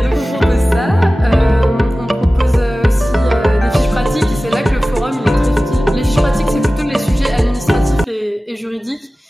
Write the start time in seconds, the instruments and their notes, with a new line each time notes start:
Already playing: 808-style bass A1, ambient pad C3 F3 A3 E5, synth keys F3 C4 E4 A4
0.12 clean electric guitar F4 A4
0.40 808-style bass C2, synth keys F3 C4 E4 A4, kick, cross-stick, high conga
0.72 cross-stick, low conga
0.88 808-style bass F2
1.02 clean electric guitar E4 G4, cross-stick, low conga
1.19 808-style bass A#1
1.31 808-style bass C2, synth keys C3 C4 F4 A4, ambient pad G3 A#3 F4, clean electric guitar A#4 D5, kick, low conga
1.40 synth keys A#4
1.50 high conga
1.63 clean electric guitar A4 C5
1.79 kick, cross-stick, high conga
2.10 clean electric guitar A#4 D5, high conga
2.23 808-style bass C2, kick, low conga
2.40 clean electric guitar A4 C5
2.54 clean electric guitar G4 A#4, kick
2.84 808-style bass G1, synth keys C5, kick, cross-stick, high conga
3.01 synth keys D5
3.14 808-style bass C2, synth keys E5, cross-stick, low conga
3.31 clean electric guitar G4 A#4, synth keys F5
3.45 808-style bass A#1, clean electric guitar A4 C5, synth keys A5, cross-stick, low conga
3.61 synth keys G5
3.74 808-style bass D1, synth keys D3 D4 F4 C5, ambient pad F3 A3 D4, clean electric guitar A4 D5, kick, low conga, shaker
3.91 high conga, shaker
4.06 clean electric guitar A4 C5, shaker
4.21 kick, cross-stick, high conga, shaker
4.36 shaker
4.52 clean electric guitar A#4 D5, high conga, shaker
4.66 808-style bass D1, kick, cross-stick, low conga, shaker
4.82 clean electric guitar A4 C5, shaker
4.95 clean electric guitar F4 A4, shaker
5.12 shaker
5.25 808-style bass A1, synth keys D3 D4 F4 B4, kick, cross-stick, high conga, shaker
5.34 synth keys C5
5.44 shaker
5.56 cross-stick, low conga, shaker
5.73 808-style bass D1, shaker
5.87 clean electric guitar E4 G4, cross-stick, low conga, shaker
6.03 808-style bass E1, shaker
6.16 808-style bass D1, synth keys D3 D4 F4 C5, clean electric guitar A4 D5, kick, low conga, shaker
6.33 high conga, shaker
6.48 clean electric guitar A4 C5, shaker
6.63 kick, cross-stick, high conga, shaker
6.78 shaker
6.95 clean electric guitar A#4 D5, high conga, shaker
7.08 808-style bass D1, kick, low conga, shaker
7.25 clean electric guitar A4 C5, shaker
7.38 clean electric guitar F4 A4, kick, shaker
7.55 shaker
7.68 808-style bass A1, synth keys D3 D4 F4 G4, kick, cross-stick, high conga, shaker
7.86 shaker
7.99 808-style bass G1, cross-stick, low conga, shaker